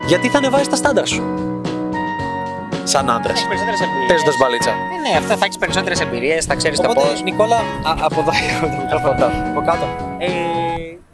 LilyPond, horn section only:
\new Staff \with { instrumentName = "Horn section" } { \time 4/4 \key b \major \tempo 4 = 111 <fis dis' b'>2.~ <fis dis' b'>8 r8 | <fis cis' ais'>1 | r8 <fis cis' ais'>8 r8 <fis cis' ais'>8 r8 <fis cis' ais'>8 <fis cis' ais'>8 r8 | r2 <e cis' gis'>8 r4. |
r2 <e b gis'>8 r4. | }